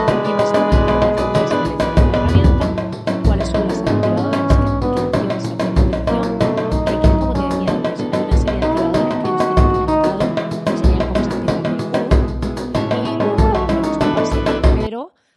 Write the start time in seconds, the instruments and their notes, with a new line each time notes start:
Already playing: trombone A3
0.08 nylon-string guitar E3 B3 D4 G#4, trombone G#3, cavaquinho E4 G#4 B4 D5, pandeiro, tamborim, shaker, surdo
0.24 cavaquinho G#4 B4 D5, pandeiro, shaker
0.39 pandeiro, tamborim, shaker
0.54 nylon-string guitar B3 D4 G#4, cavaquinho G#4 B4 D5, pandeiro, tamborim, shaker
0.71 nylon-string guitar B2, cavaquinho E4 G#4 B4 D5, pandeiro, shaker, surdo
0.88 cavaquinho G#4 B4 D5, pandeiro, tamborim, shaker
1.02 nylon-string guitar B3 D4 G#4, muted cavaquinho stroke, pandeiro, tamborim
1.17 cavaquinho G#4 B4 D5, pandeiro, shaker, surdo
1.34 nylon-string guitar E3, cavaquinho E4 G#4 B4 D5, pandeiro, tamborim, shaker, surdo
1.50 nylon-string guitar B3 D4 G#4, cavaquinho G#4 B4 D5, pandeiro, tamborim, shaker
1.65 muted cavaquinho stroke, pandeiro, shaker, surdo
1.80 cavaquinho G#4 B4 D5, pandeiro, tamborim, shaker, surdo
1.97 nylon-string guitar B2 B3 D4 G#4, pandeiro, tamborim, shaker, surdo
2.13 cavaquinho G#4 B4 D5, pandeiro, tamborim, shaker
2.23 surdo
2.28 cavaquinho E4 G#4 B4 D5, pandeiro, shaker, surdo
2.34 surdo
2.43 cavaquinho G#4 B4 D5, pandeiro, shaker, surdo
2.60 nylon-string guitar A2 F#3 C#4 E4, pandeiro, tamborim, shaker, surdo
2.77 pandeiro, tamborim, shaker
2.92 pandeiro
3.06 nylon-string guitar F#3 C#4 E4, pandeiro, tamborim, shaker
3.24 nylon-string guitar E3, pandeiro, shaker, surdo
3.40 pandeiro, tamborim, shaker
3.54 nylon-string guitar F#3 C#4 E4, trombone A3, pandeiro, tamborim
3.69 pandeiro, shaker
3.87 nylon-string guitar G#2 E3 B3 D4, trombone G#3, pandeiro, tamborim, shaker, surdo
4.03 nylon-string guitar E3 B3 D4, pandeiro, tamborim, shaker
4.17 trombone C#4, pandeiro
4.33 pandeiro, tamborim, shaker
4.50 nylon-string guitar G#2 E3 B3 D4, pandeiro, tamborim, shaker, surdo
4.67 pandeiro, shaker
4.82 nylon-string guitar E3 B3 D4, trombone B3, pandeiro
4.97 pandeiro, shaker
5.14 nylon-string guitar A#2 F#3 C#4 E4, pandeiro, tamborim, shaker, surdo
5.30 pandeiro, tamborim, shaker
5.45 pandeiro, shaker
5.60 nylon-string guitar F#3 C#4 E4, pandeiro, tamborim, shaker
5.77 nylon-string guitar A#2, pandeiro, shaker, surdo
5.93 pandeiro, tamborim, shaker
6.08 nylon-string guitar F#3 C#4 E4, trombone A#3, pandeiro, tamborim, shaker
6.23 pandeiro, shaker
6.41 nylon-string guitar B2 F#3 A3 D#4, trombone A3, pandeiro, tamborim, shaker, surdo
6.57 nylon-string guitar F#3 A3 D#4, pandeiro, tamborim, shaker
6.71 trombone D#4, pandeiro, shaker, surdo
6.87 pandeiro, tamborim, shaker
7.04 nylon-string guitar F#2 F#3 A3 D#4, pandeiro, tamborim, shaker, surdo
7.21 pandeiro, shaker
7.34 nylon-string guitar F#3 A3 D#4, trombone C#4, pandeiro, shaker
7.51 pandeiro, shaker
7.67 nylon-string guitar E3 B3 D4 A4, pandeiro, tamborim, shaker, surdo
7.85 pandeiro, tamborim, shaker
7.98 nylon-string guitar B3 D4 A4, pandeiro
8.13 nylon-string guitar B3 D4 A4, pandeiro, tamborim, shaker
8.31 nylon-string guitar B2, pandeiro, shaker, surdo
8.47 pandeiro, tamborim, shaker
8.62 nylon-string guitar B3 D4 A4, trombone E4, pandeiro, tamborim
8.77 pandeiro, shaker
8.94 nylon-string guitar D#3 A3 B3 F#4, trombone D#4, pandeiro, tamborim, shaker, surdo
9.10 nylon-string guitar A3 B3 F#4, pandeiro, tamborim, shaker
9.24 trombone F#4, pandeiro
9.40 pandeiro, tamborim, shaker
9.57 nylon-string guitar D#3 A3 B3 F#4, pandeiro, tamborim, shaker, surdo
9.74 pandeiro, shaker
9.88 trombone D#4, pandeiro, shaker
10.04 pandeiro, shaker
10.21 nylon-string guitar E3 G#3 B3 E4, pandeiro, tamborim, shaker, surdo
10.37 pandeiro, tamborim, shaker
10.51 pandeiro, shaker
10.67 nylon-string guitar G#3 B3 E4, pandeiro, tamborim, shaker
10.84 nylon-string guitar B2, pandeiro, shaker, surdo
11.01 pandeiro, tamborim, shaker
11.15 nylon-string guitar G#3 B3 E4, pandeiro, tamborim, shaker
11.31 pandeiro, shaker
11.48 nylon-string guitar E3, pandeiro, tamborim, shaker, surdo
11.64 nylon-string guitar G#3 B3 E4, pandeiro, tamborim, shaker
11.79 pandeiro, shaker
11.94 pandeiro, tamborim, shaker
12.10 nylon-string guitar B2 G#3 B3 E4, pandeiro, tamborim, shaker, surdo
12.28 pandeiro, shaker
12.42 nylon-string guitar G#3 B3 E4, pandeiro, shaker
12.57 pandeiro, shaker
12.74 nylon-string guitar A2 G#3 C#4 E4, cavaquinho C#5 E5 A5, pandeiro, tamborim, shaker, surdo
12.91 trombone B3, pandeiro, tamborim, shaker
13.05 trombone E4, cavaquinho G#4 C#5 E5 A5, pandeiro
13.20 nylon-string guitar G#3 C#4 E4, cavaquinho G#4 C#5 E5 A5, trombone G#4, pandeiro, tamborim, shaker
13.37 nylon-string guitar E3, trombone A4, pandeiro, shaker, surdo
13.53 trombone F#4, cavaquinho C#5 E5 A5, pandeiro, tamborim, shaker
13.68 nylon-string guitar G#3 C#4 E4, trombone E4, pandeiro, tamborim, shaker
13.83 trombone D#4, cavaquinho C#5 E5 A5, pandeiro, shaker
14.00 nylon-string guitar E3 B3 D4 A4, trombone D4, cavaquinho D4 A4 B4 E5, pandeiro, tamborim, shaker, surdo
14.16 trombone A3, nylon-string guitar B3 D4 A4, pandeiro, tamborim, shaker
14.31 cavaquinho D4 A4 B4 E5, pandeiro, shaker, surdo
14.46 cavaquinho D4 A4 B4 E5, pandeiro, tamborim, shaker
14.63 nylon-string guitar B2 B3 D4 A4, pandeiro, tamborim, shaker, surdo
14.80 cavaquinho A4 B4 E5, pandeiro, shaker